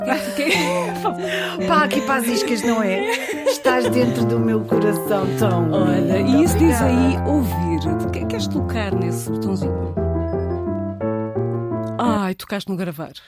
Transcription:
0.00 0.50 G3 medium
0.00 0.18 D#5 medium
0.19 0.40 D5 medium
0.54 1.55 F3 medium
0.54 0.75 A5 medium
0.89 1.05 G5 medium
1.05 1.22 F5 medium
1.23 1.45 D#5 medium
1.59 1.75 F#3 medium
1.59 1.80 D5 medium
1.76 1.93 G3 medium
1.93 2.10 A3 medium
1.93 2.14 C5 medium
2.10 2.27 A#3 medium
2.28 2.45 C4 medium
2.28 2.50 A4 medium
2.45 2.62 D4 medium
2.63 2.84 A#3 medium
2.63 3.64 A#4 medium
2.98 3.19 C4 medium
3.33 3.54 D4 medium
3.67 4.68 F4 medium
3.67 4.68 D5 medium
3.85 4.01 A2 medium
4.02 4.19 C3 medium
4.20 4.36 A#2 medium
4.37 4.58 A2 medium
4.71 4.93 E3 medium
4.71 6.77 G4 medium
4.71 5.72 C5 medium
5.05 5.23 D3 medium
5.23 5.40 C3 medium
5.40 5.62 A#2 medium
5.75 5.97 A2 medium
5.75 5.92 C#5 medium
5.94 6.10 D5 medium
6.10 6.32 G2 medium
6.10 6.27 E5 medium
6.28 6.45 F5 medium
6.45 6.67 E2 medium
6.45 6.63 G5 medium
6.63 6.80 A5 medium
6.81 7.83 F2 medium
6.81 7.83 A4 medium
6.81 7.03 F5 medium
7.16 7.38 G5 medium
7.51 7.73 A5 medium
7.86 8.03 A2 medium
7.86 8.08 F4 medium
7.86 9.93 F5 medium
8.04 8.21 F2 soft
8.21 8.38 A2 medium
8.21 8.43 E4 soft
8.38 8.56 G2 medium
8.56 8.78 F2 medium
8.56 8.78 F4 medium
8.91 9.13 A#2 medium
8.91 9.13 G4 medium
9.26 9.44 A2 medium
9.26 9.48 A4 medium
9.44 9.62 G2 soft
9.62 9.83 F2 medium
9.62 9.84 A#4 medium
9.97 10.18 E2 soft
9.97 10.14 G4 medium
9.97 10.98 E5 medium
10.14 10.31 E4 medium
10.33 10.54 F2 medium
10.33 10.49 G4 medium
10.50 10.66 F4 medium
10.66 10.88 G2 soft
10.66 10.88 E4 medium
11.01 11.23 A2 medium
11.01 11.23 A4 medium
11.01 12.03 C#5 medium
11.35 11.58 A#2 medium
11.35 11.53 G4 medium
11.53 11.70 F4 medium
11.71 11.93 A2 medium
11.71 11.93 E4 medium
12.05 12.17 G2 medium
12.05 12.17 D4 medium
12.05 12.17 D5 medium

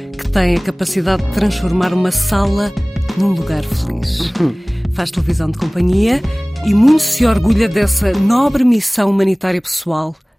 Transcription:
0.00 0.55 C#3 loud
0.00 0.88 F#3 medium
0.13 muted upright bass stroke soft
0.13 closed hi-hat medium
0.25 0.51 F#1 loud
0.25 closed hi-hat medium
0.55 1.18 C#3 medium
0.55 snare loud
0.55 clap loud
0.55 closed hi-hat medium
0.88 1.19 F#4 medium
0.88 snare soft
0.88 open hi-hat medium
1.07 1.18 G#1 medium
1.19 1.73 A#1 loud
1.19 1.81 C#3 medium
1.19 1.47 C#5 loud
1.19 1.48 C#6 medium
1.19 kick loud
1.19 closed hi-hat medium
1.49 3.40 G#3 medium
1.49 1.78 F5 medium
1.49 1.79 F6 medium
1.49 closed hi-hat medium
1.82 2.44 C#3 medium
1.82 2.11 D#5 medium
1.82 2.11 D#6 medium
1.82 snare loud
1.82 clap medium
1.82 closed hi-hat loud
2.14 2.41 G#1 medium
2.14 2.42 D#5 medium
2.14 2.43 D#6 medium
2.14 closed hi-hat medium
2.32 kick loud
2.45 3.08 C#3 medium
2.45 2.74 C#5 medium
2.45 2.74 C#6 medium
2.45 kick loud
2.45 closed hi-hat medium
2.65 muted upright bass stroke soft
2.65 closed hi-hat medium
2.77 3.04 G#1 medium
2.77 3.68 C#5 medium
2.77 3.69 C#6 medium
2.77 kick loud
2.77 closed hi-hat medium
2.96 kick loud
3.09 3.72 C#3 medium
3.09 snare loud
3.09 clap medium
3.09 closed hi-hat medium
3.40 3.67 G#1 loud
3.40 3.71 G#4 medium
3.40 open hi-hat medium
3.70 4.25 A#1 loud
3.70 5.60 F3 loud
3.70 kick loud
3.70 closed hi-hat medium
4.03 5.93 F#3 medium
4.03 kick loud
4.03 closed hi-hat medium
4.35 6.25 F4 medium
4.35 snare loud
4.35 clap medium
4.35 closed hi-hat loud
4.67 4.94 A#1 medium
4.67 closed hi-hat medium
4.85 kick loud
4.98 6.22 C#3 medium
4.98 closed hi-hat medium
5.18 muted upright bass stroke soft
5.18 kick medium
5.18 closed hi-hat medium
5.30 5.56 G#1 loud
5.30 kick loud
5.30 closed hi-hat medium
5.62 snare loud
5.62 clap loud
5.62 closed hi-hat medium
5.80 kick medium
5.93 6.25 F#4 medium
5.93 kick medium
5.93 open hi-hat medium
6.13 6.23 C#2 medium
6.24 6.78 D#2 loud
6.24 6.85 C#3 medium
6.24 6.52 C#5 loud
6.24 6.53 C#6 loud
6.24 kick loud
6.24 closed hi-hat medium
6.56 8.45 F3 medium
6.56 6.84 F5 medium
6.56 6.85 F6 medium
6.56 closed hi-hat medium
6.86 7.49 C#3 medium
6.86 7.15 D#5 medium
6.86 7.16 D#6 medium
6.86 snare loud
6.86 clap medium
6.86 closed hi-hat loud
7.16 7.46 C#2 medium
7.16 7.46 D#5 medium
7.16 7.46 D#6 medium
7.16 closed hi-hat medium
7.37 kick loud
7.50 8.13 C#3 medium
7.50 7.79 C#5 medium
7.50 7.79 C#6 medium
7.50 kick loud
7.50 closed hi-hat medium
7.70 muted upright bass stroke soft
7.70 closed hi-hat medium
7.81 8.09 C#2 loud
7.81 8.59 C#5 medium
7.81 8.59 C#6 medium
7.81 kick loud
7.81 closed hi-hat medium
8.01 kick loud
8.14 8.59 C#3 medium
8.14 snare loud
8.14 clap loud
8.14 closed hi-hat medium
8.46 8.59 F#1 loud
8.46 8.59 C#4 medium
8.46 open hi-hat medium

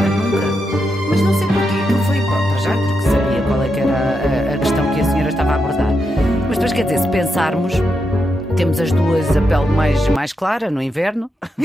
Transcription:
0.00 0.18 G2 medium
0.00 0.18 G3 medium
0.00 0.31 G3 medium
0.00 3.06 G3 medium
0.00 0.31 D4 soft
0.00 3.06 D4 medium
0.00 0.31 G4 medium
0.00 3.06 G4 medium
0.00 0.31 D5 soft
0.00 3.06 D5 medium
0.00 0.71 D6 medium
0.33 0.42 G2 medium
0.33 0.58 G2 medium
0.33 0.42 D3 soft
0.33 0.42 A#3 medium
0.33 0.56 G4 soft
0.33 2.63 A#4 soft
0.71 0.96 G2 medium
0.71 0.80 G2 medium
0.71 0.81 D3 soft
0.71 0.80 D4 medium
0.71 0.96 G4 medium
0.71 1.50 C6 medium
1.11 1.19 G2 medium
1.11 1.19 D3 soft
1.11 1.35 G3 medium
1.11 1.19 A#3 soft
1.11 1.35 D4 medium
1.49 1.73 G2 medium
1.49 1.58 G2 medium
1.49 1.86 G3 medium
1.49 1.74 G3 medium
1.49 1.86 G4 medium
1.49 3.03 A#5 loud
1.89 2.13 G2 medium
1.89 1.98 G2 medium
1.89 1.97 D3 medium
1.89 1.97 A#3 medium
1.89 2.12 A#3 soft
2.28 2.52 G2 medium
2.28 4.58 C6 medium
2.67 2.76 G2 medium
2.67 2.91 G2 soft
2.67 2.75 D3 medium
2.67 2.75 A#3 medium
2.67 2.90 G4 medium
3.05 3.30 C#2 medium
3.05 3.15 C#2 medium
3.05 3.29 C#3 medium
3.05 3.42 G#3 medium
3.05 6.18 G#3 medium
3.05 5.36 C#4 soft
3.05 9.29 C#4 medium
3.05 3.42 E4 medium
3.05 6.18 E4 medium
3.05 5.35 C#5 medium
3.05 4.59 C#5 loud
3.05 6.18 E5 medium
3.05 taiko medium
3.45 3.53 C#2 soft
3.45 3.69 C#2 soft
3.45 3.54 C#3 soft
3.45 3.54 G#3 soft
3.45 3.68 C#4 medium
3.84 4.08 C#2 soft
3.84 3.92 C#2 soft
3.84 3.93 E3 soft
3.84 4.08 C#4 medium
3.84 3.93 C#4 soft
4.23 4.32 C#2 soft
4.23 4.47 C#3 medium
4.23 4.31 C#3 soft
4.23 4.31 G#3 soft
4.23 4.47 G#3 medium
4.23 taiko soft
4.61 4.85 C#2 medium
4.61 4.70 C#2 medium
4.61 4.86 C#3 medium
4.61 4.98 G#3 medium
4.61 4.98 E4 medium
4.61 5.39 G#5 medium
5.01 5.24 C#2 soft
5.01 5.09 C#2 soft
5.01 5.09 C#3 soft
5.01 5.25 E3 soft
5.01 5.10 G#3 soft
5.39 5.63 C#2 medium
5.39 7.69 F#4 soft
5.39 5.99 E5 medium
5.39 7.69 F#5 soft
5.78 6.02 C#2 soft
5.78 5.87 C#2 soft
5.78 5.87 C#3 soft
5.78 5.87 G#3 soft
5.78 6.02 C#4 soft
5.99 6.18 D#5 medium
6.17 6.41 F#2 medium
6.17 6.27 F#2 soft
6.17 6.41 F#3 medium
6.17 6.54 A#3 soft
6.17 9.28 A#3 medium
6.17 6.54 F#4 soft
6.17 9.30 F#4 medium
6.17 8.51 C#5 medium
6.17 9.30 C#5 medium
6.17 taiko medium
6.55 6.80 F#2 medium
6.55 6.65 F#2 soft
6.55 6.65 C#3 soft
6.55 6.65 A#3 soft
6.55 6.80 F#4 medium
6.55 8.86 F5 soft
6.95 7.19 F#2 medium
6.95 7.04 F#2 soft
6.95 7.03 F#3 soft
6.95 7.03 C#4 soft
6.95 7.19 F#4 soft
7.34 7.43 F#2 soft
7.34 7.42 C#3 soft
7.34 7.58 F#3 medium
7.34 7.43 A#3 soft
7.34 7.58 C#4 soft
7.73 7.97 F#2 medium
7.73 7.82 F#2 soft
7.73 7.97 F#3 medium
7.73 8.10 A#3 soft
7.73 8.10 F#4 soft
7.73 taiko medium
8.12 8.36 F#2 medium
8.12 8.21 F#2 soft
8.12 8.20 C#3 soft
8.12 8.21 A#3 soft
8.12 8.36 A#3 soft
8.50 8.75 F#2 soft
8.50 9.25 A#4 soft
8.90 8.98 F#2 soft
8.90 9.14 F#2 medium
8.90 8.98 C#3 soft
8.90 8.98 A#3 soft
8.90 9.27 D#4 soft
8.90 9.14 F#4 medium
8.90 9.26 D#5 medium
9.28 9.38 G1 medium
9.28 10.16 G1 medium
9.28 9.53 G2 medium
9.28 9.37 G2 medium
9.28 9.66 D3 medium
9.28 10.16 G3 medium
9.28 9.66 G3 soft
9.28 9.53 G3 medium
9.28 10.16 A#3 medium
9.28 10.16 D4 medium
9.28 10.16 G4 medium
9.28 10.16 A#4 soft
9.28 10.16 A#4 medium
9.28 10.16 D5 medium
9.28 taiko medium
9.68 9.77 G1 soft
9.68 9.76 G2 soft
9.68 9.92 G3 medium
9.68 9.76 A#3 soft
9.68 9.76 D4 soft
9.68 9.92 D4 soft
10.07 10.16 G1 soft
10.07 10.16 G2 soft
10.07 10.15 G3 soft
10.07 10.15 A#3 soft
10.07 10.16 G4 soft

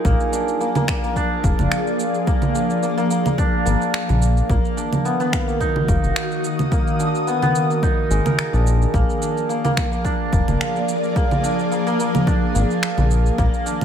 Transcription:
0.00 0.39 D#4 medium
0.00 2.30 F4 medium
0.00 2.52 G#4 medium
0.00 2.47 A#4 medium
0.05 0.14 A#1 loud
0.05 4.49 F3 medium
0.05 0.60 A#3 loud
0.05 kick loud
0.05 shaker soft
0.17 4.49 A#3 medium
0.17 6.06 G#4 medium
0.17 shaker soft
0.33 1.16 D4 medium
0.33 shaker medium
0.45 4.49 D5 medium
0.45 shaker soft
0.61 0.75 A#3 medium
0.61 shaker soft
0.75 0.88 A#3 loud
0.75 low conga medium
0.75 shaker soft
0.88 1.03 A#3 medium
0.88 finger snap medium
0.88 kick loud
0.88 shaker medium
1.04 1.44 A#3 medium
1.04 shaker soft
1.16 2.55 D4 loud
1.16 kick medium
1.16 shaker soft
1.44 1.53 F1 loud
1.44 2.27 A#3 medium
1.44 kick loud
1.44 shaker medium
1.59 1.67 F1 medium
1.59 low conga medium
1.59 shaker soft
1.72 finger snap medium
1.72 shaker soft
1.87 shaker soft
2.00 shaker medium
2.14 shaker soft
2.27 2.82 A#3 loud
2.27 kick loud
2.27 shaker soft
2.42 low conga medium
2.42 shaker soft
2.55 3.38 D4 medium
2.55 shaker medium
2.70 shaker soft
2.83 2.97 A#3 medium
2.83 shaker soft
2.98 3.10 A#3 loud
2.98 shaker soft
3.10 3.25 A#3 medium
3.10 shaker medium
3.25 3.65 A#3 medium
3.25 low conga medium
3.25 shaker soft
3.38 4.77 D4 loud
3.38 kick loud
3.38 shaker soft
3.66 3.76 G#1 medium
3.66 4.49 A#3 medium
3.66 shaker medium
3.82 shaker soft
3.94 finger snap medium
3.94 shaker soft
4.09 4.42 A#1 medium
4.09 low conga medium
4.09 shaker soft
4.22 shaker medium
4.37 shaker soft
4.49 4.59 A#1 loud
4.49 8.94 D#3 medium
4.49 5.11 A#3 loud
4.49 kick loud
4.49 shaker soft
4.62 8.94 F#4 medium
4.62 shaker soft
4.77 5.66 D4 medium
4.77 shaker medium
4.93 low conga medium
4.93 shaker soft
5.05 5.20 B3 medium
5.05 shaker soft
5.20 5.39 B3 loud
5.20 shaker soft
5.33 5.47 A#3 medium
5.33 finger snap medium
5.33 kick loud
5.33 shaker medium
5.48 5.88 A#3 medium
5.48 8.94 D#6 medium
5.48 shaker soft
5.60 7.06 D#4 loud
5.60 kick medium
5.60 shaker soft
5.76 low conga medium
5.88 5.98 F1 medium
5.88 6.71 A#3 medium
5.88 kick loud
5.88 shaker medium
6.03 6.11 F1 medium
6.03 shaker soft
6.16 finger snap medium
6.16 shaker soft
6.32 shaker soft
6.44 shaker medium
6.59 low conga medium
6.59 shaker soft
6.72 7.33 A#3 medium
6.72 kick loud
6.72 shaker soft
6.87 shaker soft
7.00 7.89 D4 medium
7.00 shaker medium
7.15 shaker soft
7.27 7.42 B3 medium
7.27 shaker soft
7.42 7.61 B3 loud
7.42 low conga medium
7.42 shaker soft
7.55 7.70 A#3 medium
7.55 shaker medium
7.70 8.94 A#3 medium
7.70 shaker soft
7.83 8.59 D#4 loud
7.83 kick loud
7.83 shaker soft
8.10 8.20 G#1 loud
8.10 8.99 G#3 medium
8.10 shaker medium
8.26 11.08 A#4 medium
8.26 low conga medium
8.26 shaker soft
8.39 finger snap medium
8.39 shaker soft
8.53 8.86 A#1 medium
8.53 9.21 D4 medium
8.53 shaker soft
8.67 shaker medium
8.82 shaker soft
8.94 9.03 A#1 loud
8.94 13.38 F3 loud
8.94 9.49 A#3 loud
8.94 kick loud
8.94 shaker soft
9.06 13.39 A#3 loud
9.06 shaker soft
9.22 10.04 D4 medium
9.22 shaker medium
9.37 13.85 G#4 medium
9.37 shaker soft
9.49 9.64 A#3 medium
9.49 shaker soft
9.64 9.77 A#3 loud
9.64 13.39 D5 medium
9.64 low conga medium
9.64 shaker soft
9.77 9.91 A#3 medium
9.77 finger snap medium
9.77 kick loud
9.77 shaker medium
9.92 10.32 A#3 medium
9.92 shaker soft
10.04 11.43 D4 loud
10.04 kick medium
10.04 shaker soft
10.33 10.42 F1 medium
10.33 11.15 A#3 medium
10.33 kick loud
10.33 shaker medium
10.48 10.56 F1 medium
10.48 low conga medium
10.48 shaker soft
10.61 finger snap medium
10.61 shaker soft
10.76 shaker soft
10.89 shaker medium
11.04 shaker soft
11.16 11.71 A#3 loud
11.16 kick loud
11.16 shaker soft
11.31 low conga medium
11.31 shaker soft
11.43 12.26 D4 medium
11.43 shaker medium
11.59 shaker soft
11.71 11.86 A#3 medium
11.71 shaker soft
11.87 11.99 A#3 loud
11.87 shaker soft
11.99 12.14 A#3 medium
11.99 shaker medium
12.14 12.55 A#3 medium
12.14 low conga medium
12.14 shaker soft
12.27 13.65 D4 loud
12.27 kick loud
12.27 shaker soft
12.55 12.64 G#1 loud
12.55 13.38 A#3 medium
12.55 shaker medium
12.71 shaker soft
12.83 finger snap medium
12.83 shaker soft
12.98 13.30 A#1 medium
12.98 low conga medium
12.98 shaker soft
13.11 shaker medium
13.26 shaker soft
13.38 13.48 A#1 loud
13.38 13.85 D#3 loud
13.38 13.85 A#3 loud
13.38 kick loud
13.38 shaker soft
13.54 shaker soft
13.60 13.85 D#6 loud
13.66 13.85 D4 medium
13.66 shaker medium
13.81 low conga medium

